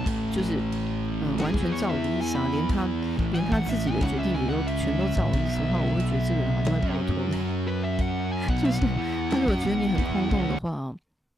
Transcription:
<<
  \new Staff \with { instrumentName = "Lead electric guitar" } { \time 4/4 \key b \mixolydian \tempo 4 = 91 r2 gis'8 cis''16 e''8 gis''16 b''8 | r4 gis''16 fis''16 e''16 gis''16 fis''16 e''16 gis''16 fis''16 e''8 e''8~ | e''2~ e''8 r4 b'16 e''16 | fis''8 gis''16 fis''16 fis''2. | }
  \new Staff \with { instrumentName = "Distorted electric guitar" } { \clef bass \time 4/4 \key b \mixolydian <a, e a>2~ <a, e a>16 <e b e'>4.~ <e b e'>16~ | <e b e'>8. <a, e a>8 <a, e>16 <a, e a>8 <cis gis cis'>4.~ <cis gis cis'>16 <a, e>16 | <b, fis b>2~ <b, fis b>16 <fis cis' fis'>4.~ <fis cis' fis'>16~ | <fis cis' fis'>8. <b, fis b>8 <b, fis>16 <e b e'>8. <fis cis'>16 <b, fis b>8 <e b e'>8 <cis gis cis'>8 | }
  \new Staff \with { instrumentName = "Distorted electric guitar" } { \clef bass \time 4/4 \key b \mixolydian <a, e a>2~ <a, e a>16 <e b e'>4.~ <e b e'>16~ | <e b e'>8. <a, e a>8 <a, e>16 <a, e a>8 <cis gis cis'>4.~ <cis gis cis'>16 <a, e>16 | <b, fis b>2~ <b, fis b>16 <fis cis' fis'>4.~ <fis cis' fis'>16~ | <fis cis' fis'>8. <b, fis b>8 <b, fis>16 <e b e'>8. <fis cis'>16 <b, fis b>8 <e b e'>8 <cis gis cis'>8 | }
  \new Staff \with { instrumentName = "Fingered electric bass" } { \clef bass \time 4/4 \key b \mixolydian a,,2~ a,,16 e,4.~ e,16~ | e,8. a,,8 a,,16 a,,8 cis,4.~ cis,16 a,,16 | b,,2~ b,,16 fis,4.~ fis,16~ | fis,8. b,,8 b,,16 e,8. fis,16 b,,8 e,8 cis,8 | }
  \new DrumStaff \with { instrumentName = "Drums" } \drummode { \time 4/4 <cymc bd>8. sn16 cymc4 <cymc sn>16 bd8. cymc4 | <cymc bd>8. <bd sn>16 cymc16 bd8. <cymc bd sn>4 cymc8. bd16 | <cymc bd>8. sn16 cymc4 <cymc sn>16 bd8. cymc4 | <cymc bd>8. bd16 cymc16 bd8. <cymc sn>16 bd8. <cymc bd>8 bd8 | }
>>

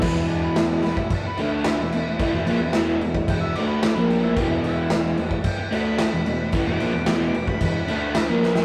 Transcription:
<<
  \new Staff \with { instrumentName = "Lead electric guitar" } { \time 4/4 \key e \mixolydian \tempo 4 = 111 b'16 e'16 d'16 b'16 e'16 d'16 b'16 e'16 d'16 b'16 e'16 d'16 e'4~ | e'4 r4 g''16 e''16 d''16 b'16 d''16 b'16 g'16 e'16 | g'16 e'16 e'8 r4 g''8 b''4. | r16 d'''4 d'''8 b''16 b''2 | }
  \new Staff \with { instrumentName = "Transistor combo organ" } { \time 4/4 \key e \mixolydian <b e' gis'>8 <b e' gis'>8 <b e' fis'>8 <b e' b'>8 <b e' gis'>8 <b e' gis'>8 <b e' gis'>8 <b e' gis'>8 | <b e' fis'>8 <b e' gis'>8 <b e' gis'>8 <b e' gis'>8 <b e' gis'>8 <b e' fis'>8 <b e' gis'>8 <b e' gis'>8 | <b e' b'>8 <b e' gis'>8 <b e' gis'>8 <b e' gis'>8 <b e' gis'>8 <b e' fis'>8 <b e' fis'>8 <b e' gis'>8 | <b e' gis'>8 <b e' gis'>8 <b e' fis'>8 <b e' gis'>8 <b e' gis'>8 <b e' gis'>8 <b e' b'>8 <b e' b'>8 | }
  \new Staff \with { instrumentName = "Overdriven electric guitar" } { \clef bass \time 4/4 \key e \mixolydian <e, b, e>4. <e, b,>8 r8 <d a d'>8. <e, b,>16 <e, b,>8 | <a, e>16 <e, b,>16 <ais, f>16 <e, b,>16 <e, b, e>8 <e, b,>8 <e, b,>8 <d a d'>8. <ais, f ais>8. | <e, b, e>4. <e, b,>8 r8 <d a d'>8. <e, b,>16 <e, b,>8 | <a, e>16 <e, b,>16 <ais, f>16 <e, b,>16 <e, b, e>8 <e, b,>8 <e, b,>8 <d a d'>8. <ais, f ais>8. | }
  \new Staff \with { instrumentName = "Picked electric bass" } { \clef bass \time 4/4 \key e \mixolydian e,,4. e,,8 r8 d,8. e,,16 e,,8 | a,,16 e,,16 ais,,16 e,,16 e,,8 e,,8 e,,8 d,8. ais,,8. | e,,4. e,,8 r8 d,8. e,,16 e,,8 | a,,16 e,,16 ais,,16 e,,16 e,,8 e,,8 e,,8 d,8. ais,,8. | }
  \new DrumStaff \with { instrumentName = "Drums" } \drummode { \time 4/4 <cymc bd>8 cymc8 <cymc sn>8 cymc16 bd16 <cymc bd>8 cymc8 <cymc sn>8 cymc8 | <cymc bd>8 cymc8 <cymc sn>8 cymc16 bd16 <cymc bd>8 cymc8 <cymc sn>8 cymc8 | <cymc bd>8 cymc8 <cymc sn>8 cymc16 bd16 <cymc bd>8 cymc8 <cymc sn>8 cymc8 | <cymc bd>8 cymc8 <cymc sn>8 cymc16 bd16 <cymc bd>8 cymc8 <cymc sn>8 sn16 sn16 | }
>>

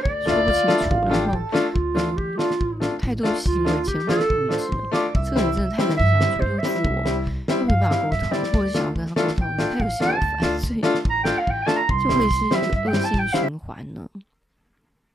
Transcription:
<<
  \new Staff \with { instrumentName = "Clarinet" } { \time 4/4 \key d \minor \tempo 4 = 142 d''2. r4 | f'4 g'8 f'4. r4 | f'4 g'8 a'4. r4 | r2 e''4 c''8 e''8~ |
e''4 r4 f''4 e''8 d''8~ | d''4 r4 g''4 f''8 a''8~ | a''4 r4 \tuplet 3/2 { bes''8 g''8 f''8 g''8 a''8 bes''8 } | c'''4. e''8 \tuplet 3/2 { e''8 g''8 a''8 g''8 f''8 e''8 } | }
  \new Staff \with { instrumentName = "Accordion" } { \time 4/4 \key d \minor r8 e'8 f'8 e'8 f'8 g'8 a'4 | r1 | r2 r8 c''4 d''8 | e''4.~ e''16 r2 r16 |
r1 | r1 | r1 | r1 | }
  \new Staff \with { instrumentName = "Upright piano" } { \time 4/4 \key d \minor r8 <a d' f'>16 r8. <a d' f'>16 r8. <a d' f'>16 r8. <a d' f'>16 r16 | r8 <a d' f'>16 r8. <a d' f'>16 r8. <a d' f'>16 r8. <a d' f'>16 r16 | r8 <a d' f'>16 r8. <a d' f'>16 r8. <a d' f'>16 r8. <a d' f'>16 r16 | r8 <g c' e'>16 r8. <g c' e'>16 r8. <g c' e'>16 r8. <g c' e'>16 r16 |
r8 <g c' e'>16 r8. <g c' e'>16 r8. <g c' e'>16 r8. <g c' e'>16 r16 | r8 <a d' f'>16 r8. <a d' f'>16 r8. <a d' f'>16 r8. <a d' f'>16 r16 | r8 <a d' f'>16 r8. <a d' f'>16 r8. <a d' f'>16 r8. <a d' f'>16 r16 | r8 <g c' e'>16 r8. <g c' e'>16 r8. <g c' e'>16 r8. <g c' e'>16 r16 | }
  \new Staff \with { instrumentName = "Upright bass" } { \clef bass \time 4/4 \key d \minor d,2 a,,2 | d,2 a,,4 a,,8 r8 | d,2 a,,4 a,,8 r8 | c,2 g,4 g,8 r8 |
c,2 g,4 g,8 r8 | d,2 a,,4 a,,8 r8 | d,2 a,,4 a,,8 r8 | c,2 g,4 a,,8 r8 | }
  \new DrumStaff \with { instrumentName = "Drums" } \drummode { \time 4/4 bd8 sn8 bd8 sn16 sn16 bd8 sn8 bd8 sn8 | bd8 sn8 bd8 sn16 sn16 bd8 sn8 bd8 sn8 | bd8 sn8 bd16 sn16 sn16 sn16 bd8 sn8 bd8 sn8 | bd8 sn8 bd8 sn16 sn16 <bd sn>8 sn8 bd8 sn16 sn16 |
bd8 sn8 bd8 sn8 bd8 sn8 <bd sn>16 sn16 sn16 sn16 | <bd sn>8 sn8 bd16 sn16 sn16 sn16 bd8 sn16 sn16 bd8 sn8 | bd8 sn8 bd8 sn16 sn16 bd8 sn8 bd8 sn8 | bd8 sn8 bd8 sn16 sn16 <bd sn>8 sn8 <bd sn>8 sn8 | }
>>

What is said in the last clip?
说不清楚，然后嗯，态度行为前后又不一致哦，这个人真的太难相处，又自我又没办法沟通，或者是想要跟他沟通呢，他又嫌我烦， 所以。就会是一个恶性循环呢。